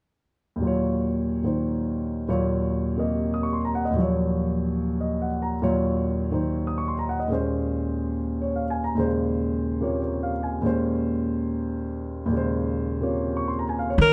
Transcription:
0.56 grand piano D#2 A#2
0.62 grand piano F#3 F4
0.67 grand piano C#5
1.43 grand piano A#2 D#3 D#4 C5
2.28 grand piano D#2 A#2 F#3 F4 C#5
2.97 grand piano C3 A#3 A#4 D#5
3.34 grand piano D#6
3.43 grand piano C#6
3.53 grand piano C6
3.65 grand piano A#5
3.75 grand piano F#5
3.85 grand piano D#5
3.91 grand piano D#2 A#2
3.96 grand piano F3 F#3
4.02 grand piano C#5
5.01 grand piano D#5
5.22 grand piano F#5
5.42 grand piano A#5
5.62 grand piano D#2 A#2 F#3 F4 C#5
6.31 grand piano A#2 D#3 D#4 C5
6.67 grand piano D#6
6.78 grand piano C#6
6.88 grand piano C6
6.99 grand piano A#5
7.09 grand piano F#5
7.20 grand piano D#5
7.28 grand piano D#2 A#2 G#3 C#4
7.33 grand piano C5
8.42 grand piano C#5
8.56 grand piano F5
8.70 grand piano G#5
8.84 grand piano A#5
8.95 grand piano D#2 A#2 C#3 G#3
9.00 grand piano C5
9.81 grand piano C3 A#3 F4 C#5
10.02 grand piano C#5
10.23 grand piano F5
10.43 grand piano G#5
10.61 grand piano D#2 A#2 G#3
10.65 grand piano C#4 C5
12.26 grand piano D#2 A#2
12.32 grand piano C#3 G#3
12.37 grand piano C5
13.01 grand piano C3 A#3 F4 C#5
13.37 grand piano C#6
13.48 grand piano C6
13.59 grand piano A#5
13.69 grand piano G#5
13.79 grand piano F5
13.90 grand piano C#5
13.98 upright bass D#3, alto saxophone A#4

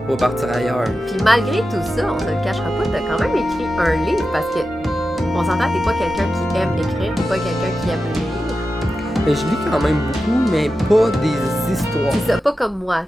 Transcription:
Already playing: upright bass A1, grand piano C3 A#3 C4 D4 A4, tonewheel organ D3 A#3 C4 A4, french horn section A#3 C4 D4 A4
0.19 upright bass A#1, grand piano A#3 C4 D4 G4, cross-stick, closed hi-hat
0.27 grand piano A4
0.54 tenor saxophone F4, closed hi-hat
0.82 tenor saxophone F#4 G4, closed hi-hat
0.86 upright bass G1, kick
1.19 upright bass G#1, tonewheel organ G#3 C4 F4 A4, french horn section G#3 F5, grand piano G#3 A#3 C4 F4 G#4, tenor saxophone G#4, kick, closed hi-hat
1.28 tonewheel organ A#4
1.53 tenor saxophone F4, closed hi-hat
1.86 upright bass G1, tenor saxophone D#4, closed hi-hat
2.19 upright bass G#1, grand piano A#3 B3 F4 G5, tenor saxophone F4, cross-stick, closed hi-hat
2.26 grand piano C4
2.53 closed hi-hat
2.58 tenor saxophone G#4
2.85 upright bass D2, kick, closed hi-hat
3.18 upright bass D#2, french horn section F#3 D#4, tonewheel organ F#3 D#4 A#4 F5, grand piano F#3 A#3 D#4 F4 F#4, kick, closed hi-hat
3.22 tenor saxophone A#4
3.52 tenor saxophone A#4, closed hi-hat
3.85 upright bass D2, closed hi-hat
4.18 upright bass D#2, grand piano A#3 D#4 F4 F#4, cross-stick, closed hi-hat
4.23 tenor saxophone C5
4.52 closed hi-hat
4.84 upright bass E2, tenor saxophone C5, kick, closed hi-hat
5.17 upright bass F2, tonewheel organ F3 C4 D#4 A#4, grand piano A#3 C4 D#4 E4, french horn section C4, tenor saxophone A#4, kick, closed hi-hat
5.26 grand piano F4
5.51 closed hi-hat
5.84 upright bass D#2, cross-stick, closed hi-hat
6.17 upright bass F2, grand piano A3 C4 D#4 F4, horn section A#3 C4 F4, snare, closed hi-hat
6.24 grand piano A#3
6.50 grand piano F5, tonewheel organ G5, closed hi-hat, high tom
6.67 tonewheel organ F5, mid tom
6.83 upright bass A1, tonewheel organ D#5, grand piano A5, closed hi-hat, mid tom
6.87 horn section A#4
7.00 floor tom
7.17 upright bass A#1, grand piano C3 A#3 C4 D4 A4, tonewheel organ C#3 A#3 C4 A4, horn section C4 D4 A4, kick, crash, ride
7.25 tonewheel organ D3
7.49 ride
7.82 upright bass A1, ride
7.86 horn section G4
8.15 upright bass A#1, grand piano A#2 A#3 D4 F4, tonewheel organ F3 A#3 D4 G#4, snare, clap, ride
8.19 horn section D4 F4 G#4, grand piano G#4
8.49 ride
8.81 upright bass D2, horn section A#4, kick, ride
9.15 upright bass D#2, grand piano D3 A3 D4 F4 G4, tonewheel organ F3 A3 D4 G4, horn section A4, kick, ride
9.19 horn section D4 F4
9.48 ride
9.81 upright bass D2, horn section G4, ride
10.14 upright bass D#2, grand piano A3 D4 F4 A4, snare, clap, ride
10.18 horn section F4
10.47 ride
10.79 upright bass A1, horn section C4 A4, kick, ride
10.84 horn section D4
11.14 upright bass A#1, grand piano C3 A#3 C4 D4 G4, tonewheel organ D3 A#3 C4 C5, kick, ride
11.22 grand piano A4
11.46 ride
11.79 upright bass A1, ride
11.84 horn section A#4
12.11 upright bass A#1, grand piano A#3 C4 C#4 A#4, snare, clap, ride
12.16 horn section D4 F4 A#4
12.21 grand piano D4

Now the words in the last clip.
pas partir ailleurs. Puis malgré tout ça, on se le cachera pas, tu as quand même écrit un livre parce que on s'entend, t'es pas quelqu'un qui aime écrire, t'es pas quelqu'un qui aime lire. Mais je lis quand même beaucoup, mais pas des histoires. C'est ça, pas comme moi.